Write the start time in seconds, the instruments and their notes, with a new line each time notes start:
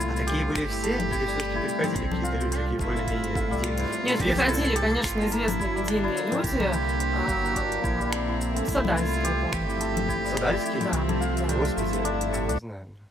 Already playing: analog synth bass C2, synth drone G3, tine electric piano A3 C4 A4 E5, santur A#3 C4 A#4 C5
0.00 santur E4, cello F4, shaker
0.16 shaker
0.27 santur G4, closed hi-hat, shaker
0.55 analog synth bass G1, santur C4, cello G4, finger snap, kick, shaker
0.69 tine electric piano A3 C4 E4 G4, shaker
0.83 santur A4, closed hi-hat, shaker
1.00 closed hi-hat, low conga
1.11 santur E4, kick, shaker
1.27 santur G3, shaker
1.40 finger snap, closed hi-hat, shaker
1.55 santur E4
1.66 tine electric piano A3 C4 E4 G4, shaker
1.83 santur C4, closed hi-hat, low conga, shaker
1.95 analog synth bass C2, cello C4, kick, closed hi-hat, shaker
2.11 santur A4, low conga
2.23 santur F4, shaker
2.41 shaker
2.51 cello D4, santur C5, closed hi-hat, shaker
2.79 analog synth bass G1, santur A3, cello E4, kick, shaker
2.94 tine electric piano A3 C4 A4 E5, shaker
3.07 santur F4, kick, closed hi-hat, shaker
3.24 closed hi-hat
3.33 tine electric piano A3 C4 E5, santur F4, kick, shaker
3.37 tine electric piano A4
3.51 analog synth bass C2, santur G3, shaker
3.64 cello F4, finger snap, closed hi-hat, shaker
3.79 santur E4
3.93 shaker
4.06 tine electric piano A#3 D4 E4, santur C4, closed hi-hat, shaker
4.10 tine electric piano A4
4.19 analog synth bass C2, synth drone D3 A#3 E5, cello G4, kick, closed hi-hat, shaker
4.35 santur C4, low conga
4.47 santur E4, cello A4, shaker
4.65 shaker
4.75 santur G4, closed hi-hat, shaker
5.04 analog synth bass G1, santur C4, cello F4, finger snap, kick, shaker
5.18 tine electric piano A#3 D4 E4, shaker
5.22 tine electric piano A5
5.31 cello E4, santur A#4, closed hi-hat, shaker
5.48 closed hi-hat, low conga
5.60 santur E4, kick, shaker
5.76 santur G3, shaker
5.88 cello D4, finger snap, closed hi-hat, shaker
6.04 santur E4
6.15 tine electric piano A#3 D4 E4 A4, shaker
6.32 santur C4, closed hi-hat, low conga, shaker
6.44 analog synth bass C2, cello G4, kick, closed hi-hat, shaker
6.60 santur A#4, low conga
6.72 santur E4, shaker
6.89 shaker
7.00 santur C5, closed hi-hat, shaker
7.28 analog synth bass G1, santur A#3, kick, shaker
7.43 tine electric piano A#3 D4 E4 A#4, shaker
7.56 santur D4, kick, closed hi-hat, shaker
7.72 closed hi-hat
7.82 analog synth bass A#1, tine electric piano A#3 D4 E4 A#4, santur E4, kick, shaker
8.00 santur G3, shaker
8.13 cello C4, finger snap, closed hi-hat, shaker
8.28 santur E4
8.41 shaker
8.54 tine electric piano A3 C4 A4 E5, santur C4, closed hi-hat, shaker
8.68 analog synth bass C2, synth drone F3 A3 G4, cello E4, kick, closed hi-hat, shaker
8.84 santur C4, low conga
8.96 santur E4, cello F4, shaker
9.13 shaker
9.24 santur G4, closed hi-hat, shaker
9.52 analog synth bass G1, santur C4, cello G4, finger snap, kick, shaker
9.66 tine electric piano A3 C4 E4, shaker
9.70 tine electric piano G4
9.81 santur A4, closed hi-hat, shaker
9.97 closed hi-hat, low conga
10.08 santur E4, kick, shaker
10.25 santur G3, shaker
10.37 finger snap, closed hi-hat, shaker
10.53 santur E4
10.64 tine electric piano A3 C4 E4 G4, shaker
10.81 santur C4, closed hi-hat, low conga, shaker
10.93 analog synth bass C2, cello C4, closed hi-hat, shaker
11.08 santur A4, closed hi-hat, low conga
11.20 santur F4, shaker
11.37 closed hi-hat, shaker
11.49 cello D4, santur C5, closed hi-hat, shaker
11.65 closed hi-hat
11.77 analog synth bass G1, santur A3, cello E4, shaker
11.92 tine electric piano A3 C4 A4 E5, closed hi-hat, shaker
12.05 santur D4, closed hi-hat, shaker
12.21 closed hi-hat
12.33 tine electric piano A3 C4 E4 G4, santur A4, shaker
12.49 analog synth bass C2, santur D4, closed hi-hat, shaker